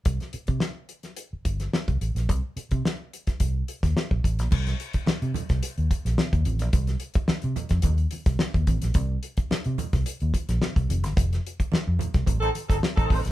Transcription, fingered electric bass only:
X:1
M:4/4
L:1/16
Q:1/4=108
K:Fmix
V:1 name="Fingered electric bass" clef=bass
C,, z2 C, z6 G,,,2 z C,, A,,, B,,, | C,, z2 C, z4 C,,2 z E,, z B,,, A,,, B,,, | C,,2 z3 C, z C,, z E,, z B,,, z E,, A,,, B,,, | C,,2 z3 C, z F,, E,,2 z C,, z E,, A,,, B,,, |
C,,2 z3 C, z C,, z E,, z B,,, z C,, F,,, G,,, | F,,,2 z3 F,, z C,, A,,,2 z G,,, z A,,, A,,, B,,, |]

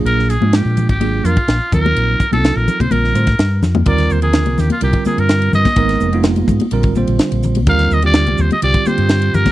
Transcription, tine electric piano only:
X:1
M:4/4
L:1/16
Q:1/4=126
K:Bb
V:1 name="Tine electric piano"
[_G,B,DF_A]2 z [F,_A,B,DF]4 z [G,B,DFA]2 [G,B,DFB] [FA] z2 [G,CEFB]2- | [_G,CEFB]2 z [G,CEFA]4 z [D,=G,CFB]2 [D,G,CFc] F z4 | [K:Eb] [D,G,CFB]3 [D,F,CFB]4 z [D,G,CFB]2 [D,G,CFB]4- [D,G,CFB] z | [A,B,_CEB]3 [A,B,CEF]4 z [D,G,=CFB]2 [D,G,CFc]4- [D,G,CFc] z |
[D,G,CFB]3 [D,G,CFG]4 z [D,G,CFG]2 [D,G,CFG]4- [D,G,CFG] z |]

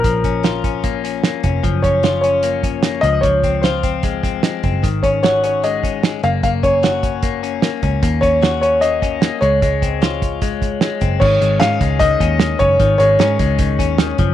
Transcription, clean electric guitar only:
X:1
M:4/4
L:1/8
Q:1/4=150
K:Abmix
V:1 name="Clean electric guitar"
F, D F D B, D B, D | F, D F D B, D B, F, | F, C F C A, C A, C | E, D G D A, D A, B, |
B, D G D B, D B, D | B, D G D B, D B, A, | A, C F2 A,2 A, C | E, A, D A, E, D E, D |
E, A, D A, E, D E, F, |]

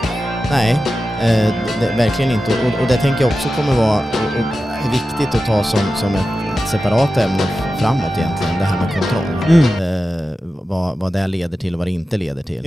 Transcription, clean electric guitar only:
X:1
M:4/4
L:1/16
Q:1/4=74
K:Gm
V:1 name="Clean electric guitar"
[B,,F,B,_DFc] [B,DFc]3 [B,,F,B,DFc] [B,DFc]2 [B,DFc]2 [B,DFc] [B,DFc]2 [B,,F,B,DFc] [B,DFc] [B,DFc] [B,DFc] | [D,A,DFA] [DFA]3 [D,A,DFA] [DFA]2 [DFA]2 [DFA] [A,DFA]2 [D,A,DFA] [DFA] [A,DFA] [DFA] | [G,,D,F,B,DB] [F,B,DB]3 [G,,D,F,B,DB] [F,B,DB]2 [F,B,DB]2 [F,B,DB] [F,B,DB]2 [G,,D,F,B,DB] [F,B,DB] [F,B,DB] [F,B,DB] |]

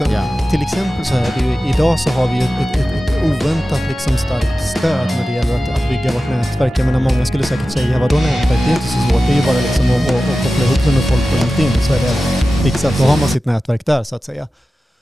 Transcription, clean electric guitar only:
X:1
M:4/4
L:1/8
Q:1/4=90
K:Cblyd
V:1 name="Clean electric guitar" clef=bass
=B,, ^F, F, ^D =B, F, B, F, | G,, D, G, D =A, G, A, G, | D, A, A, F D A, D A, | z8 |
z8 |]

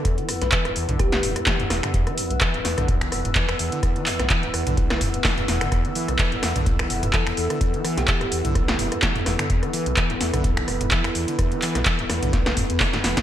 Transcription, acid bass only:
X:1
M:4/4
L:1/16
Q:"Swing 16ths" 1/4=127
K:Clyd
V:1 name="Acid bass" clef=bass
E,, E, E,, A,, E, E,, E,, D, E,, E, E,, A,, E, E,, E,, D, | E,, E, E,, A,, E, E,, E,, D, E,, E, E,, A,, E, E,, E,, D, | E,, E, E,, A,, E, E,, E,, D, E,, E, E,, A,, E, E,, E,, D, | E,, E, E, A,, E, E,, E,, D, E,, E, E,, A,, E, E,, E,, D, |
E,, E, E, A,, E, E,, E,, D, E,, E, E,, A,, E, E,, E,, D, | E,, E, E, A,, E, E,, E,, D, E,, E, E,, A,, E, E,, E,, D, | E,, E, E, A,, E, E,, E,, D, E,, E, E,, E,, E, D, E, A,, |]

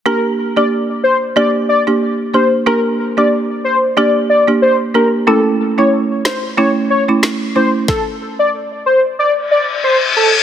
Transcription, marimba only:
X:1
M:4/4
L:1/16
Q:"Swing 16ths" 1/4=92
K:Gm
V:1 name="Marimba"
[B,DG]3 [B,DG] z4 [B,DG]3 [B,DG] z2 [B,DG] z | [B,DG]3 [B,DG] z4 [B,DG]3 [B,DG] z2 [B,DG] z | [A,^C=E]3 [A,CE] z4 [A,CE]3 [A,CE] z2 [A,CE] z | z16 |]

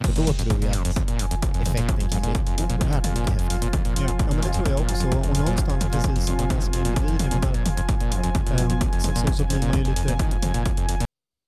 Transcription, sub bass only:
X:1
M:4/4
L:1/16
Q:1/4=130
K:Fm
V:1 name="Sub bass" clef=bass
z F,,, F,,, F,,, z F,,, F,,, F,,, z F,,, F,,, F,,, z F,,, F,,, F,,, | z F,,, F,,, F,,, z F,,, F,,, F,,, z F,,, F,,, F,,, z F,,, F,,, F,,, | z F,,, F,,, F,,, z F,,, F,,, F,,, z F,,, F,,, F,,, z F,,, F,,, F,,, | z F,,, F,,, F,,, z F,,, F,,, F,,, z F,,, F,,, F,,, z F,,, F,,, F,,, |
z F,,, F,,, F,,, z F,,, F,,, F,,, z F,,, F,,, F,,, z F,,, F,,, F,,, | z F,,, F,,, F,,, z F,,, F,,, F,,, z F,,, F,,, F,,, z F,,, F,,, F,,, |]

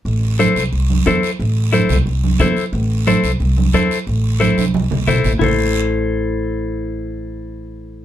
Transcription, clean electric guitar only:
X:1
M:4/4
L:1/8
Q:1/4=179
K:Am
V:1 name="Clean electric guitar"
z2 [EAc] z3 [EAc] z | z2 [EAc] z3 [EAc] z | z2 [EAc] z3 [EAc] z | z2 [EAc] z3 [EAc] z |
[EAc]8- | [EAc]8 |]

